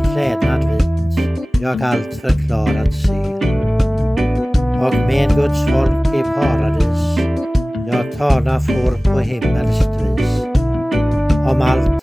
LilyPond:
<<
  \new Staff \with { instrumentName = "Clean electric guitar" } { \time 4/4 \key g \major \tempo 4 = 80 r8 <c' g' a' d''>16 r8. <c' g' a' d''>16 r8. <c' g' a' d''>16 r8. <c' g' a' d''>16 r16 | r8 <d' fis' b' d''>16 r8. <d' fis' b' d''>16 r8. <d' fis' b' d''>16 r8. <d' fis' b' d''>16 r16 | r8 <c' g' a' d''>16 r8. <c' g' a' d''>16 r8. <c' g' a' d''>16 r8. <c' g' a' d''>16 r16 | r8 <d' fis' b' d''>16 r8. <d' fis' b' d''>16 r8. <d' fis' b' d''>16 r8. <d' fis' b' d''>16 r16 | }
  \new Staff \with { instrumentName = "Trombone" } { \time 4/4 \key g \major e'4. r2 r8 | g8 a4 b8 b8. d'8. e'8 | e'4 d'8 e'4 r4. | g8 a4 b8 e'8 d'4 e'8 | }
  \new Staff \with { instrumentName = "Tonewheel organ" } { \clef bass \time 4/4 \key g \major r16 <d, a,>16 <g c' d'>16 <d, a,>16 r16 <d, a,>16 <g c' d'>16 <c' d'>16 r16 <d, a,>16 <g c' d'>16 <d, a,>16 r16 <d, a,>16 <g c' d'>16 <d, a,>16 | r16 <g, d>16 <g b fis'>16 <g, d>16 r16 <g, d>16 <g b fis'>16 <b fis'>16 r16 <g, d>16 <g b fis'>16 <g, d>16 r16 <g, d>16 <g b fis'>16 <g, d>16 | r16 <d, a,>16 <g c' d'>16 <d, a,>16 r16 <d, a,>16 <g c' d'>16 <c' d'>16 r16 <d, a,>16 <g c' d'>16 <d, a,>16 r16 <d, a,>16 <g c' d'>16 <d, a,>16 | r16 <g, d>16 <g b fis'>16 <g, d>16 r16 <g, d>16 <g b fis'>16 <b fis'>16 r16 <g, d>16 <g b fis'>16 <g, d>16 r16 <g, d>16 <g b fis'>16 <g, d>16 | }
  \new Staff \with { instrumentName = "Clean electric guitar" } { \clef bass \time 4/4 \key g \major d16 r16 c16 r4 r16 b,16 a,16 g,16 r16 g,16 r16 a,16 r16 | g16 r16 e16 r4 r16 d16 b,16 a,16 r16 a,16 r16 b,16 r16 | d16 r16 c16 r4 r16 b,16 a,16 c16 r16 a,16 r16 a,16 r16 | g16 r16 e16 r4 r16 d16 b,16 a,16 r16 a,16 r16 b,16 r16 | }
  \new Staff \with { instrumentName = "Fingered electric bass" } { \clef bass \time 4/4 \key g \major r8 d,8 e,8. r4 r16 d,4 | g,,16 r16 b,,16 a,,16 g,,16 b,,16 a,,16 r16 b,,16 r16 a,,16 g,,16 d,8 cis,8 | r8 d,8 e,8. r4 r16 d,8 fis,,8 | g,,16 r16 b,,16 a,,16 g,,16 b,,16 a,,16 r16 b,,16 r16 a,,16 g,,16 d,8 cis,8 | }
  \new DrumStaff \with { instrumentName = "Drums" } \drummode { \time 4/4 <hh bd>16 hh16 hh8 <hh bd ss>16 hh16 hh16 hh16 <hh bd>8 hh16 hh16 <hh bd ss>16 hh16 hh16 bd16 | <hh bd>16 <hh ss>16 hh8 <hh bd ss>16 hh16 hh16 hh16 <hh bd>8 hh16 hh16 <hh bd ss>16 hh16 hh16 bd16 | <hh bd>16 <hh ss>16 hh8 <hh bd ss>16 hh16 hh16 hh16 <hh bd>8 hh16 hh16 <hh bd ss>16 hh16 hho16 bd16 | <hh bd>16 hh16 hh8 <hh bd ss>16 hh16 hh16 hh16 <hh bd>8 hh16 hh16 <hh bd ss>16 hh16 hh16 bd16 | }
>>